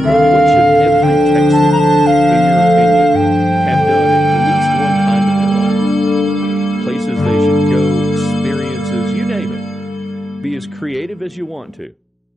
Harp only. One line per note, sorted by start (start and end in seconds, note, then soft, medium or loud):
0.03 3.19 D2 medium
0.52 1.06 A2 medium
1.02 3.19 D3 medium
1.50 2.56 A3 medium
2.02 3.19 F3 soft
2.56 4.39 A3 medium
3.12 7.02 G2 medium
3.71 7.16 D3 soft
4.33 7.20 A#3 soft
4.98 6.42 G4 soft
5.68 8.48 D4 soft
6.42 7.21 G4 soft
7.16 11.06 G2 soft
7.16 11.08 D3 soft
7.20 10.74 A#3 soft
7.20 10.76 G4 soft
7.24 10.79 D5 soft
7.24 10.80 A5 soft